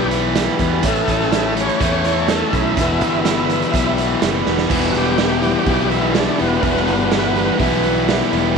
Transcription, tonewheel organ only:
0.88 1.54 A4 medium
1.60 1.83 C#5 loud
1.84 2.32 C#5 loud
2.30 2.54 A4 medium
2.54 3.95 E4 loud
4.92 4.95 F#4 medium
4.97 5.90 G4 loud
5.91 6.15 E4 medium
6.19 6.41 D4 medium
6.41 6.64 B3 medium
6.61 6.64 A#3 medium
6.61 7.58 B3 medium

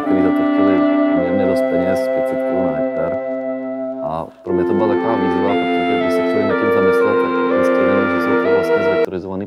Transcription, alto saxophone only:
0.05 1.16 E5 soft
1.19 4.09 E5 soft
4.46 5.00 F4 medium
4.98 5.48 G4 medium
5.49 6.51 A4 medium
6.49 7.53 A#4 medium
7.52 8.00 C5 medium
7.99 9.05 A#4 medium

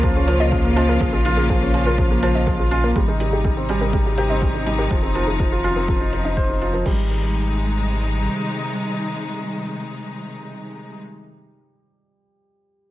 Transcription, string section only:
0.00 2.92 C#3 medium
0.00 2.92 F3 medium
0.00 2.92 A#3 medium
0.00 2.92 F4 medium
2.96 6.82 C3 medium
2.96 6.82 D#3 medium
2.96 4.89 G3 medium
2.96 6.82 D#4 medium
4.91 6.84 F3 medium
6.86 10.99 C3 medium
6.86 10.99 D#3 medium
6.86 10.99 G3 medium
6.86 10.99 G#3 medium
6.86 10.99 D#4 medium

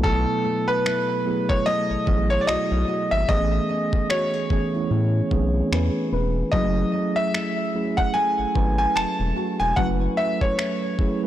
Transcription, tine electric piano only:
0.00 0.95 F#3 medium
0.00 0.95 A3 medium
0.00 0.95 B3 medium
0.00 0.95 E4 medium
0.00 0.95 A4 loud
0.00 3.31 A5 medium
1.26 1.79 F#3 medium
1.26 1.79 A3 medium
1.26 1.79 B3 medium
1.26 1.80 E4 medium
1.26 1.80 G#4 medium
2.07 2.85 F#3 medium
2.07 2.85 A3 medium
2.07 2.85 B3 medium
2.07 2.85 E4 medium
2.07 2.85 G#4 medium
3.28 4.06 E3 medium
3.28 4.06 A3 medium
3.28 4.07 B3 medium
3.28 4.07 C#4 medium
3.28 4.07 G#4 loud
4.50 4.65 E3 medium
4.50 4.65 A3 medium
4.50 4.66 B3 medium
4.50 4.66 C#4 medium
4.50 4.66 G#4 medium
4.74 5.12 E3 medium
4.74 5.12 A3 medium
4.74 5.12 B3 medium
4.74 5.12 C#4 medium
4.74 5.13 E4 medium
5.31 6.09 E3 medium
5.31 6.09 A3 medium
5.31 6.09 B3 medium
5.31 5.39 C4 medium
5.31 6.10 G#4 medium
5.39 6.13 C#4 medium
6.53 7.30 F#3 medium
6.53 6.61 G#3 medium
6.53 7.31 C#4 medium
6.53 7.31 E4 medium
6.53 7.31 G#4 loud
6.59 7.34 A3 medium
7.74 8.27 F#3 medium
7.74 8.28 A3 medium
7.74 8.28 C#4 medium
7.74 8.28 E4 medium
7.74 8.28 G#4 medium
8.55 9.33 F#3 medium
8.55 9.33 A3 medium
8.55 9.34 C#4 medium
8.55 9.34 E4 medium
8.55 9.34 B4 medium
9.77 10.55 F#3 medium
9.77 10.55 A3 medium
9.77 10.55 C#4 medium
9.77 10.55 E4 medium
9.77 10.56 B4 loud
10.99 11.14 F#3 medium
10.99 11.14 A3 medium
10.99 11.14 C#4 medium
10.99 11.14 E4 medium
10.99 11.15 G#4 medium
11.22 11.27 F#3 medium
11.22 11.27 A3 medium
11.22 11.27 C#4 medium
11.22 11.27 E4 medium

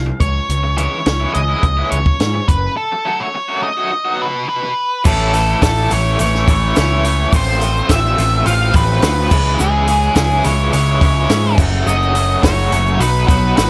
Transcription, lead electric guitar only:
0.00 0.27 F5 medium
0.20 0.77 C#5 medium
0.78 1.34 C#5 medium
1.34 1.91 D#5 medium
1.91 2.50 C#5 medium
2.48 2.77 B4 medium
2.77 3.21 A4 medium
3.20 3.63 C#5 medium
3.63 4.73 D#5 medium
4.22 4.48 B4 medium
4.49 5.02 B4 medium
5.06 5.62 A4 medium
5.63 5.92 A4 medium
5.92 6.20 C#5 loud
6.21 6.77 C#5 loud
6.79 7.30 C#5 medium
7.36 7.93 C5 medium
7.91 8.43 E5 loud
8.47 8.73 F5 loud
8.76 9.02 B4 medium
9.04 9.60 B4 medium
9.60 10.15 G#4 loud
10.16 10.46 G#4 medium
10.44 10.72 C#5 medium
10.73 11.54 C#5 medium
11.87 12.43 D#5 medium
12.44 13.02 C#5 loud
13.00 13.27 B4 medium
13.28 13.56 B4 medium
13.57 13.69 B4 medium

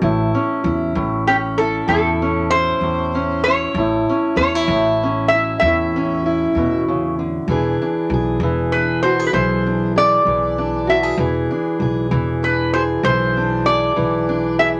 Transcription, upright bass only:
0.02 0.30 A1 loud
0.64 0.92 E2 loud
0.95 1.79 A1 loud
1.88 2.72 E2 medium
2.81 3.65 E2 medium
3.74 4.03 A1 loud
4.36 4.64 E2 medium
4.68 5.51 A1 loud
5.61 6.45 E2 loud
6.55 7.38 E2 medium
7.48 7.75 E1 medium
8.10 8.37 B1 medium
8.40 9.23 E1 medium
9.33 10.16 B1 loud
10.25 11.09 B1 medium
11.18 11.46 E1 loud
11.80 12.08 B1 medium
12.11 12.94 E1 medium
13.03 13.87 B1 loud
13.97 14.79 B1 medium

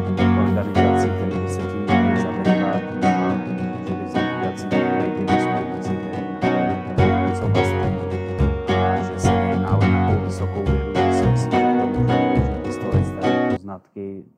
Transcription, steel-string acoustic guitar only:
0.00 0.16 A#3 medium
0.00 0.74 C#4 medium
0.00 1.31 F#4 medium
0.17 0.45 A#3 medium
0.46 1.02 A#3 soft
0.75 2.48 C#4 soft
1.03 1.58 A#3 medium
1.31 1.87 F#4 medium
1.59 2.22 A#3 soft
1.87 3.58 F#4 medium
2.16 2.43 D#3 medium
2.45 4.71 D#3 medium
2.73 3.29 B3 soft
3.01 5.28 C#4 medium
3.30 3.86 B3 soft
3.58 4.15 F#4 medium
3.87 4.42 B3 medium
4.15 5.84 F#4 medium
4.43 4.99 B3 medium
4.72 6.98 D#3 medium
5.00 5.55 B3 medium
5.29 7.54 C#4 medium
5.57 6.12 B3 soft
5.85 6.41 F#4 medium
6.13 6.69 B3 medium
6.41 8.11 F#4 soft
6.70 6.98 B3 soft
6.98 7.26 A#3 medium
7.27 7.82 A#3 soft
7.55 9.81 C#4 medium
7.83 8.38 A#3 soft
8.11 8.67 F#4 medium
8.39 8.95 A#3 medium
8.68 10.38 F#4 medium
8.96 9.24 A#3 medium
9.25 9.52 A#3 medium
9.53 10.08 A#3 soft
9.82 11.54 C#4 medium
10.10 10.65 A#3 soft
10.38 10.94 F#4 medium
10.66 11.29 A#3 medium
10.95 12.64 F#4 medium
11.23 11.51 D#3 medium
11.51 13.57 D#3 medium
11.79 12.35 B3 soft
12.08 13.57 C#4 medium
12.36 12.92 B3 medium
12.65 13.20 F#4 medium
12.93 13.49 B3 medium
13.21 13.57 F#4 medium
13.50 13.57 B3 medium

